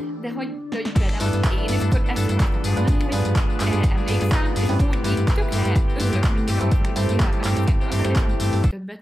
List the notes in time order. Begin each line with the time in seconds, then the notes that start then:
Already playing: E3 A3 D4 G4 D5
0.72 snare
0.85 snare
0.95 G1 E3 A3 B3 D4 A4 B4, kick, closed hi-hat, crash, tambourine
1.09 finger snap, tambourine
1.19 G2 E3 B3 D4 E4 A4 B4, open hi-hat, tambourine
1.33 G2, closed hi-hat, tambourine
1.44 G1 E3 B3 D4 A4, kick, clap, closed hi-hat, tambourine
1.57 D4 E4 A4 B4, tambourine
1.67 G2 E3 B3 D4 A4, open hi-hat, tambourine
1.80 G2 B3 D4 A4, closed hi-hat, tambourine
1.92 G1 D4 E4 A4 B4, kick, closed hi-hat, tambourine
2.04 B3 D4 A4, tambourine
2.15 G2 E3 B3 D4 A4, open hi-hat, tambourine
2.28 G2 B3 D4 A4, closed hi-hat, tambourine
2.39 G1 E3 B3 D4 A4, kick, clap, closed hi-hat, tambourine
2.54 tambourine
2.63 G2 F3 B3 D4 G#4, open hi-hat, tambourine
2.76 G2 D4 F4 G#4 B4, closed hi-hat, tambourine
2.87 G1 F3 B3 D4 G#4, kick, closed hi-hat, tambourine
3.01 finger snap, tambourine
3.11 G2 F3 B3 D4 F4 G#4 B4, open hi-hat, tambourine
3.25 G2, closed hi-hat, tambourine
3.35 G1 F3 D4 G#4, kick, clap, closed hi-hat, tambourine
3.48 D4 F4 G#4 B4, tambourine
3.59 G2 F3 B3 D4 G#4, clap, open hi-hat, tambourine
3.72 G2 B3 D4 G#4, closed hi-hat, tambourine
3.83 G1 G#4, kick, closed hi-hat, tambourine
3.96 B3 D4 G#4, tambourine
4.07 G2 F3 B3 D4 G#4, open hi-hat, tambourine
4.20 G2 B3 D4 G#4, closed hi-hat, tambourine
4.31 G1 F3 B3 D4 G#4, kick, clap, closed hi-hat, tambourine
4.45 tambourine
4.55 G2 F3 B3 D4 G#4, open hi-hat, tambourine
4.68 G2 C4 E4 G4 B4, open hi-hat, tambourine
4.79 G1 E3 B3 C4 G4, kick, closed hi-hat, tambourine
4.93 finger snap, tambourine
5.03 G2 E3 B3 C4 E4 G4 B4, open hi-hat, tambourine
5.17 G2, closed hi-hat, tambourine
5.27 G1 E3 B3 C4 G4, kick, clap, closed hi-hat, tambourine
5.40 E4 G4 B4, tambourine
5.51 G2 E3 B3 C4 G4, open hi-hat, tambourine
5.64 G2 B3 C4 G4, closed hi-hat, tambourine
5.75 G1, kick, closed hi-hat, tambourine
5.88 B3 C4 G4, tambourine
5.99 G2 E3 B3 C4 G4, open hi-hat, tambourine
6.12 G2 B3 C4 G4, closed hi-hat, tambourine
6.23 G1 E3 C4 G4 A4, kick, clap, closed hi-hat, tambourine
6.38 tambourine
6.47 G2 E3 A3 C4 G4, open hi-hat, tambourine
6.60 G2 C4 E4 G4 A4, closed hi-hat, tambourine
6.71 G1 E3 A3 C4 G4, kick, closed hi-hat, tambourine
6.85 finger snap, closed hi-hat, tambourine
6.95 G2 E3 A3 C4 E4 G4 A4, open hi-hat, tambourine
7.09 G2, closed hi-hat, tambourine
7.19 G1 E3 A3 C4 G4, kick, clap, closed hi-hat, tambourine
7.33 C4 E4 G4 A4, closed hi-hat, tambourine
7.43 G2 E3 A3 C4 G4, clap, open hi-hat, tambourine
7.56 G2 A3 C4 G4, closed hi-hat, tambourine
7.68 G1, kick, closed hi-hat, tambourine
7.80 A3 C4 G4, tambourine
7.91 G2 E3 A3 C4 G4, open hi-hat, tambourine
8.04 G2 A3 C4 E4 G4 A4, finger snap, closed hi-hat, tambourine
8.15 G1 E3 A3 C4 E4 G4 A4, kick, clap, closed hi-hat, tambourine
8.29 tambourine
8.39 G2 E3 A3 C4 G4, open hi-hat, tambourine
8.53 G2, open hi-hat, tambourine
8.63 G1 E3 B3 D4 A4 D5, kick, closed hi-hat, tambourine